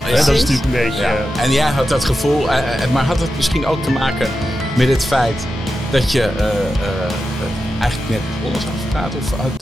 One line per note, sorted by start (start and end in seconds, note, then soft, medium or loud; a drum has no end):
0.00 0.24 C#2 medium
0.00 0.27 A2 loud
0.00 0.28 E3 loud
0.00 0.15 A3 medium
0.00 0.29 A3 loud
0.00 0.15 C#4 medium
0.00 0.15 E4 medium
0.00 0.16 A4 loud
0.00 0.10 A5 medium
0.11 0.80 G5 loud
0.28 0.60 B1 medium
0.28 0.62 A2 medium
0.28 0.63 E3 medium
0.28 0.63 A3 medium
0.28 kick medium
0.63 0.96 C#2 medium
0.63 0.98 A2 medium
0.63 0.99 E3 loud
0.63 1.00 A3 medium
0.63 0.81 A3 medium
0.63 0.80 C#4 medium
0.63 0.81 E4 medium
0.63 0.80 A4 medium
0.63 kick loud
0.63 open hi-hat medium
0.81 0.98 A3 medium
0.81 0.99 C#4 medium
0.81 0.99 E4 medium
0.81 0.99 A4 medium
0.81 1.00 F5 medium
0.99 1.32 C#2 medium
0.99 1.34 A2 medium
0.99 1.35 E3 medium
0.99 1.23 A3 medium
0.99 1.36 A3 loud
0.99 1.23 C#4 medium
0.99 1.23 E4 medium
0.99 1.24 A4 medium
0.99 1.35 C5 medium
1.34 1.68 C#2 medium
1.34 1.69 A2 medium
1.34 1.71 E3 medium
1.34 1.58 A3 medium
1.34 1.71 A3 medium
1.34 1.59 C#4 medium
1.34 1.59 E4 medium
1.34 1.59 A4 medium
1.34 2.07 C#5 loud
1.34 snare loud
1.34 open hi-hat medium
1.71 2.04 F#1 medium
1.71 2.06 A2 medium
1.71 2.06 E3 medium
1.71 2.07 A3 medium
2.06 2.40 C#2 medium
2.06 2.41 A2 loud
2.06 2.42 E3 loud
2.06 2.25 A3 loud
2.06 2.43 A3 loud
2.06 2.25 C#4 medium
2.06 2.25 E4 medium
2.06 2.24 A4 loud
2.06 kick loud
2.06 open hi-hat medium
2.25 2.49 A3 medium
2.25 2.49 C#4 medium
2.25 2.49 E4 medium
2.25 2.49 A4 medium
2.43 2.76 C#2 medium
2.43 2.77 A2 medium
2.43 2.78 E3 medium
2.43 2.78 A3 medium
2.79 3.12 C#2 medium
2.79 3.14 A2 loud
2.79 3.15 E3 medium
2.79 3.03 A3 medium
2.79 3.15 A3 loud
2.79 3.03 C#4 medium
2.79 3.03 E4 medium
2.79 3.03 A4 loud
2.79 snare loud
2.79 open hi-hat medium
3.15 3.48 C#2 medium
3.15 3.50 A2 medium
3.15 3.50 E3 medium
3.15 3.50 A3 medium
3.15 kick medium
3.33 snare soft
3.51 3.84 C#2 loud
3.51 3.86 A2 loud
3.51 3.86 E3 medium
3.51 3.69 A3 medium
3.51 3.87 A3 loud
3.51 3.68 C#4 medium
3.51 3.68 E4 medium
3.51 3.68 A4 medium
3.51 3.88 C6 medium
3.51 kick loud
3.51 high tom medium
3.69 3.86 A3 medium
3.69 3.86 C#4 medium
3.69 3.86 E4 medium
3.69 3.87 A4 loud
3.87 4.20 C#2 medium
3.87 4.22 A2 medium
3.87 4.23 E3 medium
3.87 4.11 A3 medium
3.87 4.23 A3 medium
3.87 4.11 C#4 medium
3.87 4.11 E4 medium
3.87 4.11 A4 medium
3.87 4.06 A5 medium
3.87 mid tom medium
4.08 4.59 F5 medium
4.22 4.56 C#2 loud
4.22 4.58 A2 medium
4.22 4.58 E3 loud
4.22 4.46 A3 medium
4.22 4.58 A3 loud
4.22 4.47 C#4 loud
4.22 4.47 E4 medium
4.22 4.47 A4 medium
4.22 snare medium
4.42 mid tom medium
4.59 4.92 C#2 medium
4.59 4.93 A2 medium
4.59 4.93 E3 medium
4.59 4.93 A3 medium
4.59 4.95 E5 loud
4.59 floor tom medium
4.77 snare medium
4.94 5.29 C#2 medium
4.94 6.73 A2 medium
4.94 6.76 E3 medium
4.94 6.75 A3 loud
4.94 kick loud
4.94 crash loud
5.31 5.64 E1 medium
5.67 6.00 C#2 medium
5.67 snare loud
5.67 open hi-hat medium
6.03 6.37 G1 medium
6.03 7.82 A2 medium
6.03 7.84 E3 medium
6.03 7.85 A3 medium
6.03 kick medium
6.39 6.73 G1 medium
6.39 kick medium
6.39 open hi-hat medium
6.75 7.09 C#2 medium
6.75 7.09 A2 medium
6.75 7.12 E3 medium
6.75 7.13 A3 medium
6.75 kick medium
7.10 7.45 C#2 medium
7.10 7.81 A2 medium
7.10 7.84 E3 medium
7.10 7.85 A3 medium
7.10 snare loud
7.10 open hi-hat medium
7.48 7.81 E1 medium
7.83 8.17 G1 medium
7.83 9.57 A2 loud
7.83 9.57 E3 medium
7.83 9.57 A3 loud
7.83 kick loud
7.83 open hi-hat medium
8.19 8.52 C#2 medium
8.55 8.89 C#2 medium
8.55 snare loud
8.55 open hi-hat medium
8.92 9.25 C#2 medium
8.92 9.57 A2 medium
8.92 9.57 E3 medium
8.92 9.57 A3 medium
8.92 kick medium
9.28 9.57 C#2 medium
9.28 kick medium
9.28 open hi-hat medium